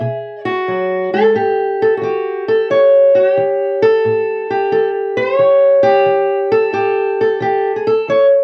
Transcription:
Already playing: E5
0.00 B2 G#4
0.45 F#4
0.68 F#3
1.13 G#3 A4
1.34 A2 G4
1.82 A4
1.97 F#4
2.01 E3 G4
2.48 A4
2.70 E3 C#5
3.15 F#4
3.29 G4
3.37 E3
3.82 A4
4.05 A2
4.50 G4
4.72 E3 A4
5.17 C5
5.37 E3 G4 C#5
5.83 G4
6.06 E3
6.52 A4
6.73 A2 G4
7.21 A4
7.40 E3 G4
7.76 G#4
7.87 A4
8.08 E3 C#5

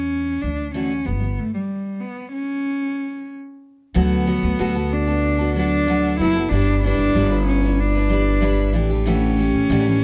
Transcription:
Already playing: E2 C#4
0.41 D2 D3 E3 D4
0.74 D3 E3 A3 C#4 D4 F#4
0.90 D3 E3
1.05 G1 G3 B3
1.20 G3 B3
1.39 A3
1.54 G3
2.01 B3
2.33 C#4
3.94 D2 D3 F#3 B3 F#4 A4
3.98 B3
4.26 F#3 B3 F#4 A4
4.43 D2
4.58 D2 D3 F#3 B3 F#4 A4
4.75 B3 F#4 A4
4.93 D4
5.07 B3 F#4 A4
5.38 B3 F#4 A4
5.56 F#3 B3 D4 F#4 A4
5.87 D3 F#3 B3 F#4 A4
6.19 F#1 F#3 B3 E4 F#4 A4
6.35 B3 F#4 A4
6.51 G1 G3 D4 E4 B4
6.83 G3 D4 E4 B4
6.99 G1
7.15 G1 G3 D4 E4 B4
7.31 D4 E4 B4
7.48 C#4
7.62 D4 E4 B4
7.80 D4
7.95 D4 E4 B4
8.10 G3 D4 E4 B4
8.41 G3 D4 E4 B4
8.73 A1 E3 A3 D4 G4
8.90 E3 A3 D4 G4
9.06 A2 D3 E3 A3 C#4 G4
9.37 E3 A3 G4
9.54 A1
9.70 A1 A2 D3 E3 A3 D4 G4
9.85 E3 A3 D4 G4

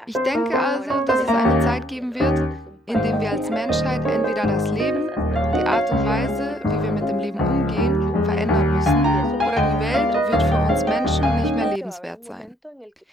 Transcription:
0.15 C4 C5 C6
0.34 A#3 A#4 A#5
0.53 C4 C5 C6
0.90 C#4 C#5 C#6
1.09 C4 C5 C6
1.28 A#3 A#4 A#5
1.45 D#2 C#4 D#4 G4
2.20 D#2 C#4 D#4 G4
2.94 G#1 G#2 C5 F5
3.13 D#5 G5
3.32 C4 D#4 G#4
3.52 C#5 F5
3.69 D#1 D#2 C5 D#5
4.05 C4 D#4 G#4 A#4 C#5
4.24 G#4 C5
4.43 G#1 G#2
4.80 C4 D#4 F#4 C5 D#5
5.17 D#1 D#2
5.36 C#5 F5
5.53 C4 D#4 F#4 D#5 F#5
5.72 C#5 F5
5.92 C#2 C#3
6.28 G#3 C#4 F4
6.64 G#1 G#2
7.01 G#3 C#4 F4
7.39 C#2 F3
7.77 D#2 G3
8.14 F2 G#3
8.49 D#2 G3
8.86 D2 D3 F5 G#5
9.04 G5 A#5
9.22 G#3 B3 F4
9.40 F5 G#5
9.57 D2 D3 D#5 G5
9.94 G#3 B3 F4 D5 F5
10.14 B4 D#5
10.32 D#1 D#2 C#5 F5
10.52 D#5 G5
10.69 G#3 C4 D#4 C#5 F5
10.87 D#5 G5
11.04 D#1 D#2
11.23 F5 G#5
11.43 A#3 C#4 D#4
11.61 D#5 G5

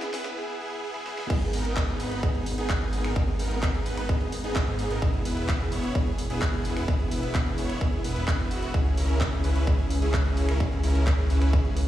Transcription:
Already playing: B3 E4 G#4
0.02 snare, closed hi-hat
0.14 B3 E4 B4, snare, open hi-hat
0.25 snare
0.37 B3 E4 G#4
0.60 B3 E4 G#4
0.84 B3 E4 G#4
0.95 snare
1.07 B3 E4 G#4, snare
1.18 snare
1.30 G#1 B3 D#4 G#4, kick, closed hi-hat, crash
1.42 closed hi-hat
1.53 G#1 B3 D#4 A#4, open hi-hat
1.65 closed hi-hat
1.77 kick, clap, closed hi-hat
1.88 G#1 B3 D#4 G#4, closed hi-hat
2.00 G#1 B3 D#4 B4, open hi-hat
2.11 closed hi-hat
2.23 G#1 B3 D#4 G#4, kick, closed hi-hat
2.35 closed hi-hat
2.46 open hi-hat
2.58 G#1 B3 D#4 G#4, closed hi-hat
2.70 kick, clap, closed hi-hat
2.81 G#1 B3 D#4 G#4, closed hi-hat
2.93 open hi-hat
3.04 G#1 B3 D#4 A#4, finger snap, closed hi-hat
3.16 G#1 B3 D#4 G#4, kick, closed hi-hat
3.28 closed hi-hat
3.39 G#1 B3 D#4 A#4, open hi-hat
3.51 closed hi-hat
3.63 kick, clap, closed hi-hat
3.74 G#1 B3 D#4 G#4, closed hi-hat
3.86 G#1 B3 D#4 B4, open hi-hat
3.98 finger snap, closed hi-hat
4.09 G#1 B3 D#4 G#4, kick, closed hi-hat
4.21 closed hi-hat
4.32 open hi-hat
4.44 G#1 B3 D#4 G#4, closed hi-hat
4.56 kick, clap, closed hi-hat
4.67 G#2 B3 D#4 G#4, closed hi-hat
4.79 open hi-hat
4.90 G#1 B3 D#4 A#4, closed hi-hat
5.02 E1 B3 E4 G#4, kick, closed hi-hat
5.14 closed hi-hat
5.25 E1 B3 E4 B4, open hi-hat
5.37 closed hi-hat
5.49 kick, clap, closed hi-hat
5.60 E1 B3 E4 G#4, closed hi-hat
5.72 E1 B3 E4 C#5, open hi-hat
5.84 closed hi-hat
5.95 E1 B3 E4 G#4, kick, closed hi-hat
6.07 closed hi-hat
6.18 open hi-hat
6.30 E1 B3 E4 G#4, closed hi-hat
6.42 kick, clap, closed hi-hat
6.53 E1 B3 E4 G#4, closed hi-hat
6.65 open hi-hat
6.77 E1 B3 E4 B4, finger snap, closed hi-hat
6.88 E1 B3 E4 G#4, kick, closed hi-hat
7.00 closed hi-hat
7.11 E1 B3 E4 B4, open hi-hat
7.23 closed hi-hat
7.35 kick, clap, closed hi-hat
7.46 E1 B3 E4 G#4, closed hi-hat
7.58 E1 B3 E4 C#5, open hi-hat
7.70 finger snap, closed hi-hat
7.81 E1 B3 E4 G#4, kick, closed hi-hat
7.93 closed hi-hat
8.04 E1 B3 E4 B4, open hi-hat
8.16 closed hi-hat
8.28 E1 B3 E4 G#4, kick, clap, closed hi-hat
8.39 E1 B3 E4 B4, closed hi-hat
8.51 E1 B3 E4 F#4, open hi-hat
8.63 closed hi-hat
8.74 C#2 C#4 E4 G#4, kick, closed hi-hat
8.86 closed hi-hat
8.97 C#2 C#4 E4 A#4, open hi-hat
9.09 closed hi-hat
9.21 kick, clap, closed hi-hat
9.32 C#2 C#4 E4 G#4, closed hi-hat
9.44 C#2 C#4 E4 B4, open hi-hat
9.56 closed hi-hat
9.67 C#2 C#4 E4 G#4, kick, closed hi-hat
9.79 closed hi-hat
9.90 open hi-hat
10.02 C#2 C#4 E4 G#4, closed hi-hat
10.14 kick, clap, closed hi-hat
10.25 C#2 C#4 E4 G#4, closed hi-hat
10.37 open hi-hat
10.49 C#2 C#4 E4 A#4, finger snap, closed hi-hat
10.60 C#2 C#4 E4 G#4, kick, closed hi-hat
10.72 closed hi-hat
10.84 C#2 C#4 E4 A#4, open hi-hat
10.95 closed hi-hat
11.07 kick, clap, closed hi-hat
11.18 C#2 C#4 E4 G#4, closed hi-hat
11.30 C#2 C#4 E4 B4, open hi-hat
11.42 finger snap, closed hi-hat
11.53 C#2 C#4 E4 G#4, kick, closed hi-hat
11.65 closed hi-hat
11.77 open hi-hat

